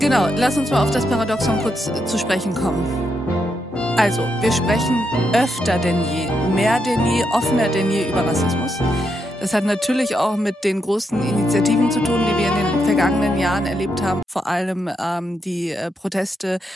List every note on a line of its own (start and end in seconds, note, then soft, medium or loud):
0.00 0.68 G1 medium
0.00 0.69 G1 medium
0.00 0.68 G2 medium
0.00 0.68 D3 medium
0.00 0.69 D3 medium
0.00 0.68 G3 medium
0.00 0.69 G3 medium
0.00 0.69 B3 medium
0.00 0.69 G4 medium
0.05 0.30 D5 medium
0.28 0.74 D#5 medium
0.71 0.91 D2 medium
0.71 0.92 D2 medium
0.71 0.91 D3 medium
0.71 0.91 G3 medium
0.71 0.92 G3 medium
0.71 0.91 B3 medium
0.71 0.92 B3 medium
0.71 0.92 D4 medium
0.71 0.91 G4 medium
0.71 0.97 F5 medium
0.94 1.15 G1 medium
0.94 1.15 G2 medium
0.94 1.15 E3 medium
0.94 1.15 G3 medium
0.94 1.15 C4 medium
0.94 1.15 E4 medium
0.94 1.16 G4 medium
0.94 1.43 E5 medium
1.39 1.60 G1 medium
1.39 1.61 G1 medium
1.39 1.61 G2 medium
1.39 1.61 E3 medium
1.39 1.61 G3 medium
1.39 1.61 C4 medium
1.39 1.61 E4 medium
1.39 1.61 G4 medium
1.39 1.66 G5 medium
1.64 2.11 D5 medium
1.85 2.53 F2 medium
1.85 2.54 F2 medium
1.85 2.52 D#3 medium
1.85 2.53 F3 medium
1.85 2.53 A3 soft
1.85 2.54 A3 medium
1.85 2.54 C4 soft
1.85 2.54 D#4 medium
1.85 2.54 F4 medium
1.85 2.55 F4 medium
2.54 3.23 C2 medium
2.54 3.24 C2 medium
2.54 3.23 C3 medium
2.54 3.22 D#3 medium
2.54 3.23 A3 medium
2.54 3.24 C4 medium
2.54 3.24 D#4 medium
2.58 3.24 A3 medium
2.58 3.24 F4 medium
3.26 3.47 F2 medium
3.26 3.47 D#3 medium
3.26 3.47 F3 medium
3.26 3.47 A3 medium
3.26 3.47 C4 medium
3.26 3.47 D#4 medium
3.26 3.47 F4 medium
3.72 4.40 A#1 medium
3.72 4.40 A#2 medium
3.72 4.39 C3 medium
3.72 4.39 F3 medium
3.72 4.40 A#3 medium
3.72 4.40 A#3 soft
3.72 4.40 C4 medium
3.72 4.40 F4 medium
3.76 4.41 F4 medium
3.76 4.01 F5 medium
4.00 4.46 G5 medium
4.43 4.63 F1 medium
4.43 4.63 F2 medium
4.43 4.63 C3 medium
4.43 4.63 F3 medium
4.43 4.63 A#3 medium
4.43 4.63 C4 medium
4.43 4.63 F4 medium
4.43 4.64 F4 medium
4.43 4.70 A5 medium
4.66 4.86 D#2 medium
4.66 4.86 C3 medium
4.66 4.87 D#3 medium
4.66 4.86 F#3 medium
4.66 4.87 A#3 medium
4.66 4.86 C4 medium
4.66 4.86 D#4 medium
4.66 4.87 D#4 medium
4.66 4.86 F#4 medium
4.66 5.16 A#5 medium
5.11 5.32 A#1 medium
5.11 5.32 A#2 medium
5.11 5.32 C3 medium
5.11 5.32 F#3 medium
5.11 5.32 A#3 medium
5.11 5.33 C4 medium
5.11 5.33 D#4 medium
5.11 5.33 F#4 medium
5.11 5.63 C6 medium
5.57 6.25 F2 medium
5.57 6.24 C3 medium
5.57 6.25 F3 medium
5.57 6.25 A#3 medium
5.57 6.26 A#3 medium
5.57 6.25 D#4 medium
5.57 6.25 F4 medium
5.61 6.26 D#4 medium
5.61 5.85 D#5 medium
5.83 6.31 F5 medium
6.27 6.47 C2 medium
6.27 6.48 C2 medium
6.27 6.48 C3 medium
6.27 6.48 F3 medium
6.27 6.48 A#3 medium
6.27 6.48 D#4 medium
6.27 6.48 F4 medium
6.27 6.51 G5 medium
6.50 6.70 A#1 medium
6.50 6.72 A#1 medium
6.50 6.72 A#2 medium
6.50 6.71 D3 medium
6.50 6.71 F3 medium
6.50 6.71 A#3 medium
6.50 6.72 A#3 medium
6.50 6.71 D4 medium
6.50 6.71 F4 medium
6.50 7.00 A5 medium
6.96 7.16 F1 medium
6.96 7.17 F1 medium
6.96 7.16 F2 medium
6.96 7.16 D3 medium
6.96 7.16 F3 medium
6.96 7.16 A#3 medium
6.96 7.17 A#3 medium
6.96 7.17 D4 medium
6.96 7.17 F4 medium
6.96 7.47 A#5 medium
7.41 8.08 D#2 medium
7.41 8.08 A#2 medium
7.41 8.09 D#3 medium
7.41 8.08 G3 medium
7.41 8.08 A#3 medium
7.41 8.09 D#4 medium
7.41 8.09 G4 medium
7.45 7.69 D5 medium
7.68 8.38 D#5 medium
8.11 8.31 A#1 medium
8.11 8.32 A#1 medium
8.11 8.32 A#2 medium
8.11 8.32 D3 medium
8.11 8.32 G3 medium
8.11 8.32 A#3 medium
8.11 8.31 D4 medium
8.11 8.31 D#4 medium
8.11 8.32 D#4 medium
8.11 8.31 G4 medium
8.34 8.54 F2 medium
8.34 8.54 C3 medium
8.34 8.54 F3 medium
8.34 8.54 A3 medium
8.34 8.55 C4 medium
8.34 8.54 F4 medium
8.34 8.55 F4 medium
8.34 8.55 A4 medium
8.34 9.07 G5 medium
8.79 9.00 C2 medium
8.79 9.00 C3 medium
8.79 9.00 F3 medium
8.79 9.00 A3 medium
8.79 9.00 C4 medium
8.79 9.00 F4 medium
8.79 9.00 A4 medium
9.06 9.27 F5 medium
9.28 10.62 D5 medium
11.11 12.00 A#1 medium
11.11 12.00 A#2 medium
11.11 11.99 D3 medium
11.11 12.00 F3 soft
11.11 12.00 A#3 medium
11.11 12.00 A#3 soft
11.11 11.37 C4 medium
11.11 12.00 D4 medium
11.11 12.00 F4 medium
11.11 12.01 F4 medium
11.35 11.83 D4 medium
11.81 12.07 D#4 medium
12.01 12.91 D#2 medium
12.01 12.92 D#2 medium
12.01 12.91 D#3 medium
12.01 12.91 F#3 medium
12.01 12.92 F#3 medium
12.01 12.91 A#3 soft
12.01 12.92 D#4 medium
12.05 12.92 F4 medium
12.05 12.53 F4 loud
12.05 12.92 F4 medium
12.52 12.74 F#4 medium
12.73 13.00 D4 medium
12.93 13.83 C#2 medium
12.93 13.84 C#2 medium
12.93 12.95 C#3 medium
12.93 13.83 C#3 medium
12.93 13.83 F3 soft
12.93 13.83 G#3 soft
12.93 13.84 G#3 medium
12.93 13.83 C#4 medium
12.93 13.84 F4 medium
12.97 13.43 C#4 medium
12.97 13.84 F4 medium
13.85 14.23 F#1 medium
13.85 14.23 F#2 medium
13.85 14.23 C#3 medium
13.85 14.23 F#3 medium
13.85 14.23 A#3 medium
13.85 14.23 F4 medium
13.90 14.23 F4 medium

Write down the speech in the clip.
Das, genau, lass uns mal auf das Paradoxon kurz äh, zu sprechen kommen. Also, wir sprechen öfter denn je, mehr denn je, offener denn je über Rassismus. Das hat natürlich auch mit den großen Initiativen zu tun, die wir in den vergangenen Jahren erlebt haben, vor allem ähm, die äh, Proteste